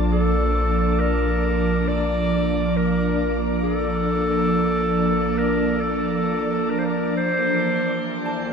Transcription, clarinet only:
0.12 A4
0.99 A#4
1.88 D5
2.77 A#4
3.63 A4
5.38 A#4
5.81 A4
6.70 A#4
6.78 C5
6.85 A#4
7.17 C5

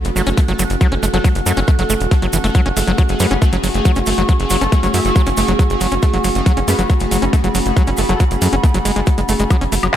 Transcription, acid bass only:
0.16 F#3
0.27 C#4
0.37 A3
0.48 F#3
0.59 F#3
0.81 F#3
0.92 C#4
1.03 A3
1.14 F#3
1.24 F#3
1.46 F#3
1.57 C#4
1.68 A3
1.79 F#3
1.90 A3
2.11 F#3
2.22 F#3
2.33 E3
2.44 A3
2.55 F#3
2.66 C#4
2.77 A3
2.87 F#3
2.98 F#3
3.20 F#3
3.31 C#4
3.42 A3
3.53 F#3
3.64 F#3
3.85 F#3
3.96 C#4
4.07 A3
4.18 F#3
4.29 F#3
4.51 F#3
4.61 C#4
4.72 A3
4.83 F#3
4.94 F#3
5.16 F#3
5.27 C#4
5.37 A3
5.48 F#3
5.59 F#3
5.81 F#3
5.92 C#4
6.03 A3
6.14 F#3
6.24 F#3
6.46 F#3
6.57 C#4
6.68 A3
6.79 F#3
6.90 F#3
7.11 F#3
7.22 C#4
7.33 A3
7.44 F#3
7.55 F#3
7.77 F#3
7.87 C#4
7.98 A3
8.09 F#3
8.20 F#3
8.42 F#3
8.53 C#4
8.64 A3
8.74 F#3
8.85 G#3
8.96 G#3
9.07 F#3
9.18 G#3
9.29 A3
9.40 G#3
9.51 F#3
9.61 C#4
9.72 A3
9.83 F#3

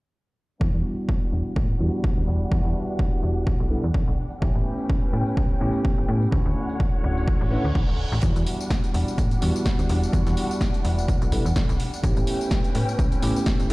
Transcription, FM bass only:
0.61 E2
0.74 E2
1.32 E1
1.56 A2
1.80 E2
2.17 D2
2.28 E1
2.52 E2
2.65 E2
3.23 E1
3.47 D2
3.60 B1
3.84 E2
4.07 B1
4.42 A1
4.55 A1
5.13 A2
5.37 C#2
5.61 A1
5.98 G1
6.08 A2
6.32 D2
6.45 D2
7.04 D1
7.27 A1
7.41 A1
7.65 D2
7.75 A1
7.88 D1
8.12 A1
8.23 E2
8.36 E2
8.94 E1
9.18 A2
9.42 E2
9.79 D2
9.90 E1
10.13 E2
10.26 E2
10.85 E1
11.08 D2
11.22 B1
11.45 E2
11.69 B1
12.03 A1
12.17 A1
12.75 A2
12.99 C#2
13.23 A1
13.60 G1

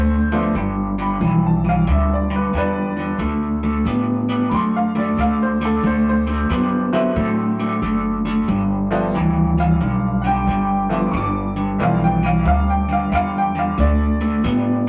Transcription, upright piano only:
Already playing: C5
0.32 F3 A3 B3 D4
1.02 B5
1.46 A5
1.69 F5
1.91 E5
2.13 D5
2.36 B4
2.57 B4 D5
4.50 B5
4.55 C6
4.76 F5
4.99 D5
5.21 F5
5.43 C5
5.65 A4
5.87 C5
6.09 C5
6.93 F#3 A3 C4 E4
8.91 F3 A3 B3 D4
9.60 F5
10.22 F#5
10.27 G5
10.89 F3 A3 B3 E4 D6
11.11 C#6
11.17 D6
11.78 F3 A3 B3 D4 E5
11.83 F5
12.04 G5
12.26 F5
12.43 E5
12.48 F5
12.70 G5
12.93 F5
13.10 E5
13.15 F5
13.38 G5
13.59 F5
13.80 D5

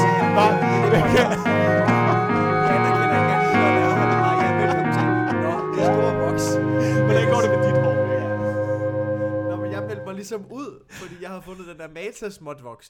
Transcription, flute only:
Already playing: A#5
0.20 G#5
0.62 F#5
0.82 F5
0.91 F#5
0.97 F5
1.45 F5
1.49 D#5
1.86 G#5
1.90 F#5
2.27 G#5
2.31 F5
2.47 F#5
5.77 C5

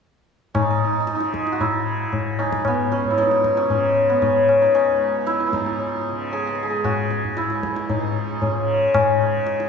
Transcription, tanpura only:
0.54 G#2
1.16 C#3
1.79 C#3
2.41 C#2
3.02 G#2
3.65 C#3
4.27 C#3
4.88 C#2
5.51 G#2
6.12 C#3
6.74 C#3
7.34 C#2
7.96 G#2
8.58 C#3
9.21 C#3

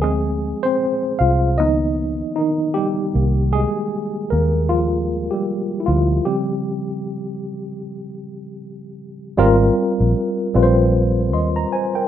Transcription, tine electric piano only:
0.02 F3 G#3 C4 G#4
0.63 C4 C5
1.19 F4 F5
1.58 D#3 F3 A#3 B3 D#4 D#5
2.36 D#3 D#4
2.74 G3 G4
3.15 D#3 A#3
3.53 G#3 G#4
4.30 A#3 A#4
4.69 F3 F4
5.31 G3 G4
5.80 E4
5.86 F3 F4
6.25 C#3 F3 G3 C4 G4
9.37 G3 C4 F4 A#4
10.54 G3 C4 F4 B4
10.63 C5
11.33 D#5 C6
11.56 A#5
11.73 C5 G#5
11.95 A#4 G5

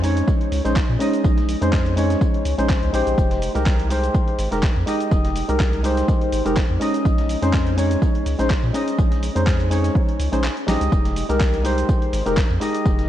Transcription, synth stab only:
0.02 G#3 C#4 D#4 C#5
0.64 G#3 C#4 D#4 C5
0.99 G#3 C#4 D#4 D#5
1.61 G#3 C#4 D#4 C5
1.96 G#3 C#4 D#4 C#5
2.58 G#3 C#4 D#4 C5
2.93 G#3 D#4 G4 C5
3.55 G#3 D#4 G4 A#4
3.89 G#3 D#4 G4 C5
4.52 G#3 D#4 G4 A#4
4.86 G#3 D#4 G4 D#5
5.48 G#3 D#4 G4 A#4
5.83 G#3 D#4 G4 C5
6.45 G#3 D#4 G4 A#4
6.80 G#3 C#4 D#4 D#5
7.42 G#3 C#4 D#4 C5
7.77 G#3 C#4 D#4 C#5
8.39 G#3 C#4 D#4 C5
8.73 G#3 C#4 D#4 D#5
9.35 G#3 C#4 D#4 C5
9.70 G#3 C#4 D#4 C#5
10.32 G#3 C#4 D#4 C5
10.67 G#3 D#4 G4 D#5
11.29 G#3 D#4 G4 A#4
11.63 G#3 D#4 G4 C5
12.26 G#3 D#4 G4 A#4
12.60 G#3 D#4 G4 D#5

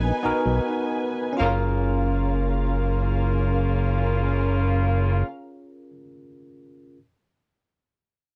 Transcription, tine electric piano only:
Already playing: B3 D#4 F#4 A#4
0.23 B3 D#4 F#4 A#4
1.33 C#4
1.37 F4
1.41 G#4
1.46 A#4

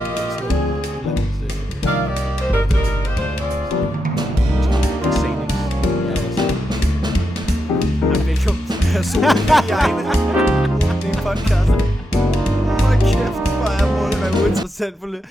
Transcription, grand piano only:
0.49 F3 G#3 C4 D4
1.05 D#3 F3 B3 D4
1.83 D#3 F3 A#3 D4
3.71 F3 G3 B3 D4
5.04 D#3 G3 A#3 C4 D4
5.83 F3 G3 A#3 C#4 F4
6.37 E3 A#3 C4 D4 G4
7.68 F3 G#3 C4 D#4 G4
8.01 F3 G#3 C4 D#4 A#4
9.15 G#3 A#3 C4 D#4 F#4
10.34 G#3 C4 C#4 D#4 F4
11.68 A#3 B3 D4 E4 G#4
12.13 A#3 B3 D4 E4 F#4
13.00 A#3 D4 D#4 F4 G4
14.33 G3 B3 D#4 F4 A#4

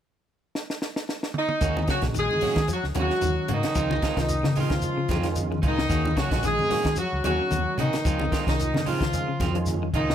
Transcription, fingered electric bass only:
1.62 D#2
2.03 A#1
2.43 muted fingered electric bass stroke
2.56 D#3
2.83 C#2
2.95 D#2
3.23 D#2
3.50 G#2
3.76 C#2
4.17 C2
4.44 C#3
5.09 F2
5.63 C#2
5.90 D#2
6.31 A#1
6.71 muted fingered electric bass stroke
6.85 D#3
7.13 C#2
7.25 D#2
7.52 D#2
7.78 C3
8.05 C#2
8.47 C2
8.74 C#3
9.40 F2
9.94 C#2

